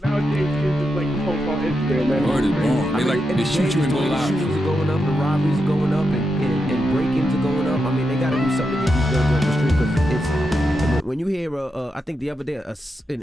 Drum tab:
CC |--------|--------|--------|--------|
RD |--------|--------|--------|--------|
SD |--------|--------|--------|--------|
BD |--------|--------|--------|--------|

CC |x-------|
RD |xxxxxxxx|
SD |--o---o-|
BD |o--oo---|